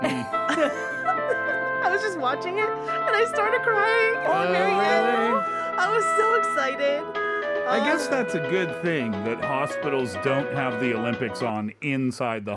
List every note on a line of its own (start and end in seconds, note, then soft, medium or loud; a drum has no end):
0.00 0.13 E2 medium
0.00 0.31 E3 medium
0.00 0.21 G3 soft
0.00 0.17 A4 medium
0.00 0.16 C5 medium
0.04 0.22 C4 medium
0.04 0.22 E4 medium
0.04 0.15 E5 medium
0.04 0.14 G5 medium
0.15 0.30 A1 medium
0.15 0.32 C5 soft
0.15 0.31 E5 soft
0.15 0.30 G5 medium
0.31 0.82 A1 medium
0.31 0.88 A2 soft
0.31 0.86 F3 medium
0.31 0.86 C4 soft
0.31 0.57 E4 medium
0.31 0.86 E4 medium
0.31 0.58 A4 medium
0.31 0.59 C5 medium
0.31 0.62 E5 loud
0.31 0.60 F5 medium
0.59 0.71 E4 soft
0.59 0.71 A4 soft
0.59 0.71 C5 soft
0.59 0.73 D5 medium
0.59 0.72 F5 medium
0.72 0.83 E4 medium
0.72 0.83 A4 medium
0.72 0.83 C5 medium
0.72 1.02 C5 medium
0.72 0.84 F5 medium
0.90 1.27 C2 medium
0.90 1.44 A2 medium
0.90 1.29 F3 soft
0.90 1.29 C4 medium
0.90 1.29 E4 medium
1.03 1.16 A4 soft
1.03 1.16 C5 soft
1.03 1.19 E5 loud
1.03 1.17 F5 soft
1.16 1.31 E4 medium
1.16 1.30 A4 medium
1.16 1.30 C5 medium
1.16 1.30 D5 medium
1.16 1.28 F5 medium
1.30 1.44 A2 medium
1.30 1.70 F3 medium
1.30 1.70 C4 medium
1.30 1.70 E4 medium
1.30 1.45 A4 soft
1.30 1.45 C5 soft
1.30 2.27 C5 medium
1.30 1.44 F5 medium
1.46 1.84 C2 medium
1.46 2.01 A2 medium
1.46 1.60 E4 medium
1.46 1.60 A4 medium
1.46 1.60 C5 medium
1.46 1.59 F5 medium
1.61 1.86 A4 soft
1.61 1.87 C5 soft
1.61 1.87 F5 medium
1.74 2.12 F3 medium
1.74 2.12 C4 medium
1.74 2.12 E4 medium
1.87 2.01 A1 medium
1.87 1.97 E4 medium
1.87 1.98 A4 medium
1.87 1.98 C5 medium
1.87 1.98 F5 medium
2.04 2.40 C2 medium
2.04 2.58 A2 medium
2.19 2.30 A4 soft
2.19 2.31 C5 soft
2.19 2.31 F5 soft
2.30 2.49 F3 medium
2.30 2.49 C4 medium
2.30 2.45 E4 medium
2.30 2.49 E4 medium
2.30 2.44 A4 medium
2.30 2.43 C5 medium
2.30 2.42 F5 medium
2.43 2.58 C2 medium
2.43 2.59 A4 soft
2.43 2.59 C5 soft
2.43 2.58 F5 soft
2.60 3.09 D2 medium
2.60 3.15 D3 soft
2.60 2.98 C4 medium
2.60 2.86 D4 medium
2.60 2.98 F4 medium
2.60 2.73 A4 medium
2.60 2.87 A4 medium
2.60 2.98 A4 medium
2.60 2.88 C5 medium
2.60 2.89 F5 medium
2.87 2.99 D4 soft
2.87 3.00 A4 medium
2.87 3.00 C5 medium
2.87 3.28 E5 medium
2.87 3.01 F5 soft
3.01 3.11 D4 medium
3.01 3.11 A4 medium
3.01 3.12 C5 medium
3.01 3.12 F5 medium
3.18 3.54 A1 medium
3.18 3.72 A2 medium
3.18 3.44 C4 medium
3.18 3.45 F4 medium
3.18 3.45 A4 medium
3.32 3.43 A4 soft
3.32 3.44 C5 soft
3.32 3.39 D5 medium
3.32 3.45 F5 soft
3.44 3.58 D4 medium
3.44 3.58 A4 medium
3.44 4.55 C5 medium
3.44 3.57 C5 medium
3.44 3.55 F5 medium
3.57 3.71 D3 medium
3.57 3.97 C4 medium
3.57 3.97 F4 medium
3.57 3.98 A4 medium
3.57 3.73 A4 soft
3.57 3.72 C5 soft
3.57 3.72 F5 soft
3.73 4.10 A1 medium
3.73 4.29 D3 medium
3.73 3.87 D4 medium
3.73 3.88 A4 medium
3.73 3.88 C5 medium
3.73 3.87 F5 medium
3.88 4.13 A4 soft
3.88 4.13 C5 soft
3.88 4.14 F5 soft
4.02 4.39 C4 medium
4.02 4.39 F4 medium
4.02 4.39 A4 medium
4.13 4.27 D2 medium
4.13 4.24 D4 medium
4.13 4.25 A4 medium
4.13 4.25 C5 medium
4.13 4.25 F5 medium
4.31 4.67 A1 medium
4.31 4.85 A2 medium
4.45 4.57 A4 soft
4.45 4.58 C5 soft
4.45 4.58 F5 medium
4.57 4.83 C4 medium
4.57 4.72 D4 medium
4.57 4.83 F4 medium
4.57 4.72 A4 medium
4.57 4.84 A4 medium
4.57 4.71 C5 medium
4.57 4.69 F5 medium
4.71 4.84 D2 medium
4.71 4.86 A4 soft
4.71 4.86 C5 soft
4.71 4.85 F5 soft
4.87 5.36 E2 loud
4.87 5.42 E3 soft
4.87 5.25 B3 medium
4.87 5.13 E4 medium
4.87 5.25 E4 medium
4.87 5.14 G#4 medium
4.87 5.25 G#4 medium
4.87 5.16 B4 medium
4.87 5.15 B4 medium
4.87 5.16 E5 medium
5.15 5.26 E4 soft
5.15 5.26 G#4 soft
5.15 5.27 B4 medium
5.15 5.72 E5 medium
5.15 5.27 E5 medium
5.27 5.38 E4 medium
5.27 5.38 G#4 medium
5.27 5.38 B4 medium
5.27 5.39 E5 medium
5.44 5.81 B1 medium
5.44 5.99 B2 medium
5.44 5.72 B3 soft
5.44 5.72 E4 medium
5.44 5.72 G#4 medium
5.59 5.71 G#4 soft
5.59 5.72 B4 soft
5.59 5.72 E5 medium
5.71 5.85 E4 medium
5.71 5.86 G#4 medium
5.71 5.85 B4 medium
5.71 6.82 E5 medium
5.71 5.84 E5 medium
5.85 5.98 E3 medium
5.85 6.24 B3 medium
5.85 6.25 E4 medium
5.85 6.25 G#4 medium
5.85 6.00 G#4 soft
5.85 6.00 B4 soft
5.85 5.99 E5 soft
6.01 6.38 B1 medium
6.01 6.56 E3 medium
6.01 6.14 E4 medium
6.01 6.15 G#4 medium
6.01 6.15 B4 medium
6.01 6.15 E5 medium
6.16 6.41 G#4 soft
6.16 6.41 B4 soft
6.16 6.42 E5 soft
6.29 6.66 B3 medium
6.29 6.66 E4 soft
6.29 6.67 G#4 medium
6.42 6.55 E2 medium
6.42 6.52 E4 medium
6.42 6.52 G#4 medium
6.42 6.52 B4 medium
6.42 6.52 E5 medium
6.58 6.94 B1 medium
6.58 7.12 B2 medium
6.73 6.84 G#4 soft
6.73 6.85 B4 soft
6.73 6.86 E5 medium
6.84 7.03 B3 soft
6.84 6.99 E4 medium
6.84 7.03 E4 soft
6.84 6.99 G#4 medium
6.84 7.04 G#4 medium
6.84 6.98 B4 medium
6.84 6.97 E5 medium
6.98 7.12 E2 medium
6.98 7.14 G#4 soft
6.98 7.13 B4 soft
6.98 7.13 E5 soft
7.14 7.63 E2 loud
7.14 7.69 E3 medium
7.14 7.67 B3 medium
7.14 7.40 E4 medium
7.14 7.68 E4 soft
7.14 7.41 G#4 medium
7.14 7.68 G#4 medium
7.14 7.42 B4 medium
7.14 7.43 E5 medium
7.14 kick medium
7.14 cross-stick medium
7.14 closed hi-hat medium
7.42 7.53 E4 soft
7.42 7.54 G#4 soft
7.42 7.54 B4 medium
7.42 7.88 D5 medium
7.42 7.54 E5 soft
7.42 cross-stick medium
7.42 closed hi-hat soft
7.54 7.65 E4 medium
7.54 7.65 G#4 medium
7.54 7.66 B4 medium
7.54 7.66 E5 medium
7.54 kick medium
7.54 cross-stick medium
7.54 closed hi-hat soft
7.72 8.08 B1 medium
7.72 8.26 B2 medium
7.72 8.10 B3 soft
7.72 8.10 E4 medium
7.72 8.10 G#4 medium
7.72 kick medium
7.72 closed hi-hat medium
7.86 7.98 G#4 soft
7.86 7.99 B4 soft
7.86 7.98 C5 medium
7.86 7.99 E5 soft
7.86 cross-stick medium
7.86 closed hi-hat soft
7.98 8.12 E4 medium
7.98 8.13 G#4 medium
7.98 9.09 B4 medium
7.98 8.12 B4 medium
7.98 8.10 E5 medium
7.98 closed hi-hat soft
8.10 8.24 E3 medium
8.10 8.51 B3 soft
8.10 8.52 E4 medium
8.10 8.52 G#4 medium
8.10 8.27 B4 soft
8.10 8.26 E5 soft
8.10 kick medium
8.10 cross-stick medium
8.10 closed hi-hat soft
8.14 8.27 G#4 soft
8.27 8.65 B1 medium
8.27 8.83 E3 medium
8.27 8.41 E4 medium
8.27 8.42 G#4 medium
8.27 8.42 B4 medium
8.27 8.42 E5 medium
8.27 kick medium
8.27 closed hi-hat medium
8.43 8.68 G#4 soft
8.43 8.68 B4 soft
8.43 8.68 E5 soft
8.43 cross-stick medium
8.43 closed hi-hat soft
8.55 9.09 B3 medium
8.55 9.09 E4 medium
8.55 9.09 G#4 medium
8.55 cross-stick medium
8.55 closed hi-hat soft
8.66 8.81 E2 medium
8.66 8.79 E4 medium
8.66 8.79 G#4 medium
8.66 8.79 B4 medium
8.66 8.80 E5 medium
8.66 kick medium
8.66 closed hi-hat soft
8.85 9.22 B1 medium
8.85 9.39 B2 medium
8.85 kick medium
8.85 cross-stick medium
8.85 closed hi-hat medium
9.00 9.12 G#4 soft
9.00 9.13 B4 soft
9.00 9.13 E5 medium
9.12 9.37 B3 medium
9.12 9.26 E4 medium
9.12 9.37 E4 medium
9.12 9.26 G#4 medium
9.12 9.37 G#4 medium
9.12 9.25 B4 medium
9.12 9.24 E5 medium
9.12 cross-stick medium
9.12 closed hi-hat soft
9.23 9.38 E2 medium
9.23 9.41 B4 soft
9.23 9.40 E5 medium
9.23 kick medium
9.28 9.41 G#4 soft
9.41 9.91 B1 medium
9.41 9.96 B2 soft
9.41 9.95 B3 medium
9.41 9.95 D#4 soft
9.41 9.67 F#4 medium
9.41 9.95 F#4 medium
9.41 9.68 B4 medium
9.41 9.69 D#5 loud
9.41 9.69 D#5 medium
9.41 9.70 F#5 medium
9.41 kick medium
9.41 cross-stick medium
9.41 closed hi-hat medium
9.68 9.81 F#4 medium
9.68 9.81 B4 soft
9.68 9.83 C#5 medium
9.68 9.81 D#5 medium
9.68 9.82 F#5 medium
9.68 cross-stick medium
9.68 closed hi-hat soft
9.82 9.92 F#4 medium
9.82 9.93 B4 medium
9.82 10.11 B4 medium
9.82 9.93 D#5 medium
9.82 9.93 F#5 medium
9.82 kick medium
9.82 cross-stick medium
9.82 closed hi-hat soft
9.99 10.53 F#2 medium
9.99 10.36 F#2 medium
9.99 10.26 B3 medium
9.99 10.26 D#4 soft
9.99 10.26 F#4 medium
9.99 kick medium
9.99 closed hi-hat medium
10.13 10.25 B4 soft
10.13 10.26 D#5 soft
10.13 10.28 D#5 medium
10.13 10.26 F#5 medium
10.13 cross-stick medium
10.13 closed hi-hat soft
10.25 10.40 F#4 medium
10.25 10.39 B4 medium
10.25 10.42 C#5 medium
10.25 10.39 D#5 medium
10.25 10.37 F#5 medium
10.25 closed hi-hat medium
10.37 10.51 B2 medium
10.37 10.79 B3 medium
10.37 10.79 D#4 medium
10.37 10.79 F#4 medium
10.37 11.41 B4 medium
10.37 10.54 B4 soft
10.37 10.54 D#5 soft
10.37 10.53 F#5 medium
10.37 kick medium
10.37 cross-stick medium
10.37 closed hi-hat soft
10.55 10.93 F#2 medium
10.55 11.10 B2 medium
10.55 10.69 F#4 medium
10.55 10.69 B4 medium
10.55 10.70 D#5 medium
10.55 10.69 F#5 medium
10.55 kick medium
10.55 closed hi-hat medium
10.70 10.94 B4 soft
10.70 10.95 D#5 soft
10.70 10.95 F#5 medium
10.70 cross-stick medium
10.70 closed hi-hat soft
10.83 11.36 B3 soft
10.83 11.37 D#4 soft
10.83 11.37 F#4 medium
10.83 cross-stick medium
10.83 closed hi-hat medium
10.94 11.08 B1 medium
10.94 11.06 F#4 medium
10.94 11.06 B4 medium
10.94 11.07 D#5 medium
10.94 11.07 F#5 medium
10.94 kick medium
11.13 11.50 F#2 medium
11.13 kick medium
11.13 cross-stick medium
11.13 closed hi-hat medium
11.27 11.40 B4 soft
11.27 11.41 D#5 soft
11.27 11.41 F#5 soft
11.27 closed hi-hat soft
11.40 11.50 B3 medium
11.40 11.50 D#4 medium
11.40 11.50 F#4 medium
11.40 11.50 B4 medium
11.40 11.50 D#5 medium
11.40 11.50 F#5 medium
11.40 cross-stick medium
11.40 closed hi-hat soft